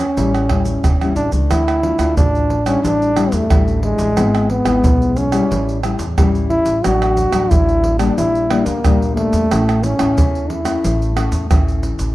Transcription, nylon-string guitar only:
0.18 0.81 A2 medium
0.18 0.46 G3 medium
0.18 0.46 C#4 medium
0.18 0.46 E4 medium
0.50 0.95 G3 soft
0.50 0.95 C#4 medium
0.50 0.96 E4 medium
0.85 1.48 E3 medium
1.02 1.30 G3 medium
1.02 1.30 C#4 medium
1.02 1.30 E4 medium
1.33 1.82 A3 medium
1.33 1.83 D4 medium
1.51 2.14 D3 medium
1.84 1.95 A3 medium
1.84 1.96 D4 medium
1.84 1.96 F4 medium
1.99 2.61 A3 medium
1.99 2.61 D4 medium
1.99 2.62 F4 medium
2.17 2.81 A2 soft
2.66 3.11 G3 medium
2.66 3.12 D4 medium
2.66 3.12 E4 medium
2.83 3.47 A2 medium
3.16 3.45 G3 medium
3.16 3.45 D4 soft
3.16 3.45 E4 medium
3.50 4.14 E3 medium
3.50 4.12 G3 medium
3.50 4.12 D4 medium
3.50 4.12 E4 medium
4.17 4.81 G#2 medium
4.17 4.49 G#3 medium
4.17 4.49 B3 medium
4.17 4.49 E4 medium
4.65 5.28 G#3 medium
4.65 5.28 B3 medium
4.65 5.28 E4 medium
4.84 5.48 G#2 medium
5.32 5.78 G3 medium
5.32 5.78 C#4 medium
5.32 5.78 E4 medium
5.51 6.14 A2 medium
5.84 6.04 G3 medium
5.84 6.04 C#4 medium
5.84 6.04 E4 medium
6.18 6.81 E3 medium
6.18 6.79 G3 medium
6.18 6.79 C#4 medium
6.18 6.79 E4 medium
6.84 7.48 A2 medium
6.84 7.29 F#3 medium
6.84 7.29 A3 medium
6.84 7.29 D4 medium
7.32 7.95 F#3 medium
7.32 7.95 A3 medium
7.32 7.95 D4 medium
7.50 8.14 A2 medium
7.98 8.44 G3 medium
7.98 8.45 A#3 medium
7.98 8.45 D4 medium
8.18 8.81 A#2 medium
8.50 8.78 G3 medium
8.50 8.79 A#3 medium
8.50 8.79 D4 medium
8.84 9.48 A#2 medium
8.84 9.46 G3 medium
8.84 9.46 A#3 medium
8.84 9.46 D4 medium
9.51 10.14 A2 medium
9.51 9.79 A3 medium
9.51 9.79 C#4 medium
9.51 9.79 E4 medium
9.83 9.94 A3 medium
9.83 9.94 C#4 medium
9.83 9.94 E4 medium
9.99 10.61 A3 medium
9.99 10.61 C#4 medium
9.99 10.61 E4 medium
10.17 10.81 E3 medium
10.64 11.11 A3 medium
10.64 11.11 C#4 medium
10.64 11.11 E4 medium
10.84 11.47 A2 medium
11.16 11.45 A3 medium
11.16 11.45 C#4 medium
11.16 11.45 E4 medium
11.51 12.14 E3 medium
11.51 12.12 A3 soft
11.51 12.12 C#4 medium
11.51 12.12 E4 medium

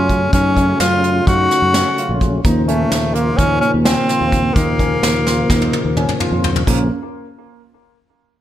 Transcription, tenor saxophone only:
0.00 0.30 C#4 medium
0.33 0.77 C#4 medium
0.81 1.24 F4 medium
1.28 2.17 F#4 medium
2.67 3.16 A3 medium
3.14 3.39 A#3 medium
3.38 3.60 C#4 loud
3.61 3.72 C#4 medium
3.85 4.56 C4 medium
4.54 6.19 A#3 medium

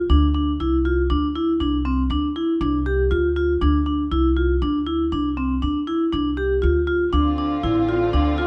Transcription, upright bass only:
0.09 0.56 D2 medium
0.60 1.07 C2 medium
1.10 1.57 D2 medium
1.60 2.07 C2 medium
2.10 2.34 D2 medium
2.61 3.08 C2 medium
3.11 3.58 D2 medium
3.62 4.08 D2 medium
4.11 4.58 C2 medium
4.62 5.09 D2 medium
5.12 5.59 C2 medium
5.62 5.86 D2 medium
6.13 6.59 C2 medium
6.63 7.10 D2 medium
7.13 7.60 D2 medium
7.64 8.10 A1 medium
8.14 8.47 D2 medium

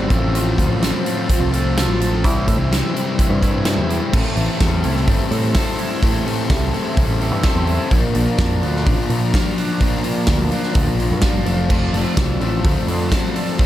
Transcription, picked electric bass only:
0.10 0.54 A1 loud
0.58 0.68 D2 medium
0.68 0.91 A1 medium
1.40 1.87 C2 medium
1.87 2.24 A1 medium
2.24 2.46 C2 loud
2.47 2.57 A2 medium
2.58 2.80 C2 medium
3.30 3.79 G2 medium
3.77 3.99 E2 loud
4.13 4.24 A1 loud
4.36 4.47 A1 loud
4.61 4.82 E2 medium
4.84 5.06 C2 medium
5.08 5.19 G1 medium
5.31 5.53 A2 loud
6.50 6.72 C2 loud
6.97 7.07 C2 loud
7.08 7.32 A1 medium
7.32 7.43 G2 loud
7.55 7.77 E2 medium
7.91 8.02 A#1 loud
8.15 8.26 A#1 loud
8.39 8.60 F2 loud
8.63 8.85 D2 medium
8.86 8.97 A1 medium
9.10 9.31 A#2 loud
10.28 10.49 D2 medium
10.75 10.86 D2 medium
10.87 11.12 A#1 medium
11.11 11.22 G2 loud
11.34 11.45 G1 medium
11.46 11.89 F1 loud
11.93 12.04 F1 loud
12.17 12.39 C2 medium
12.40 12.62 A1 medium
12.64 12.75 D2 loud
12.87 13.09 F2 loud

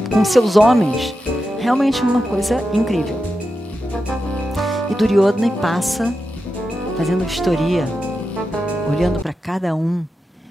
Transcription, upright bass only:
0.11 0.23 A1 loud
0.60 0.72 A1 loud
0.93 1.05 D2 loud
1.26 1.38 D2 loud
1.92 2.38 D2 medium
2.41 3.18 C#2 medium
3.23 3.69 F2 medium
3.73 4.50 C2 medium
4.55 5.01 G2 medium
5.04 5.82 A2 medium
5.87 6.33 D2 medium
6.37 7.14 G1 medium
7.19 7.65 E1 medium
7.69 8.46 A1 medium
8.51 8.97 G#1 medium
9.01 9.22 G1 medium

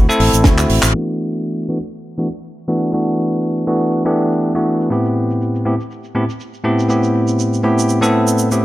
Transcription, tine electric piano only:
0.08 0.42 A3 medium
0.08 0.43 C4 medium
0.08 0.43 E4 medium
0.08 0.43 A4 loud
0.44 0.92 A3 medium
0.44 0.92 C4 medium
0.44 0.92 E4 medium
0.44 0.92 F#4 medium
0.94 1.66 E3 medium
0.94 1.66 A3 medium
0.94 1.66 B3 medium
0.94 1.66 D4 medium
0.94 1.67 F#4 medium
1.69 1.77 E3 medium
1.69 1.77 A3 medium
1.69 1.77 B3 medium
1.69 1.78 D4 medium
1.69 1.78 F#4 medium
2.18 2.27 E3 medium
2.18 2.27 A3 medium
2.18 2.27 B3 medium
2.18 2.27 D4 medium
2.18 2.27 F#4 medium
2.68 2.90 E3 medium
2.68 2.90 A3 medium
2.68 2.90 B3 medium
2.68 2.90 D4 medium
2.68 2.91 F#4 medium
2.92 3.64 E3 medium
2.92 3.64 A3 medium
2.92 3.65 B3 medium
2.92 3.65 D4 medium
2.92 3.65 F#4 medium
3.67 4.02 E3 medium
3.67 4.02 A3 medium
3.67 4.02 B3 medium
3.67 4.03 D4 medium
3.67 4.03 F#4 medium
4.05 4.52 E3 medium
4.05 4.52 A3 medium
4.05 4.52 B3 medium
4.05 4.52 D4 medium
4.05 4.52 G4 medium
4.55 4.88 E3 medium
4.55 4.88 A3 medium
4.55 4.89 B3 medium
4.55 4.89 D4 medium
4.55 4.89 F#4 medium
4.90 5.62 A2 medium
4.90 5.63 B3 medium
4.90 5.63 C4 medium
4.90 5.63 E4 medium
4.90 5.63 G4 medium
5.65 5.74 A2 medium
5.65 5.74 B3 medium
5.65 5.74 C4 medium
5.65 5.74 E4 medium
5.65 5.74 G4 medium
6.15 6.23 A2 medium
6.15 6.23 B3 medium
6.15 6.24 C4 medium
6.15 6.24 E4 medium
6.15 6.24 G4 medium
6.64 6.87 A2 medium
6.64 6.87 B3 medium
6.64 6.87 C4 medium
6.64 6.87 E4 medium
6.64 6.87 G4 medium
6.88 7.61 A2 medium
6.88 7.61 B3 medium
6.88 7.61 C4 medium
6.88 7.61 E4 medium
6.88 7.62 G4 medium
7.63 7.99 A2 medium
7.63 7.99 B3 medium
7.63 7.99 C4 medium
7.63 7.99 E4 medium
7.63 7.99 G4 medium
8.01 8.48 A2 medium
8.01 8.48 B3 medium
8.01 8.48 C4 medium
8.01 8.49 E4 medium
8.01 8.49 A4 loud
8.51 8.65 A2 medium
8.51 8.65 B3 medium
8.51 8.65 C4 medium
8.51 8.65 E4 medium
8.51 8.65 G4 medium

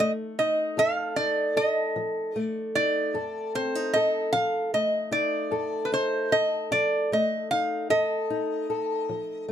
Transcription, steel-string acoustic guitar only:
0.00 0.31 F3 medium
0.00 2.35 A3 medium
0.00 0.39 D#4 medium
0.00 0.78 A4 medium
0.39 1.17 D#4 medium
0.77 1.49 F2 medium
0.77 1.56 A4 medium
1.17 2.76 D#4 medium
1.56 3.14 A4 medium
1.96 2.68 F3 medium
2.36 4.73 A3 medium
2.76 3.17 D#4 medium
3.14 3.86 F2 medium
3.14 3.95 A4 medium
3.55 3.75 C4 medium
3.75 5.10 D#4 soft
3.96 5.51 A4 medium
4.34 5.05 F3 medium
4.74 7.12 A3 medium
5.11 5.92 D#4 medium
5.51 6.23 F2 medium
5.51 6.32 A4 medium
5.92 7.52 D#4 medium
6.32 7.90 A4 medium
6.71 7.43 F3 medium
7.12 9.48 A3 medium
7.52 7.93 D#4 medium
7.90 8.61 F2 medium
7.90 8.69 A4 medium
8.30 9.51 D#4 medium
8.70 9.51 A4 medium
9.09 9.51 F3 medium

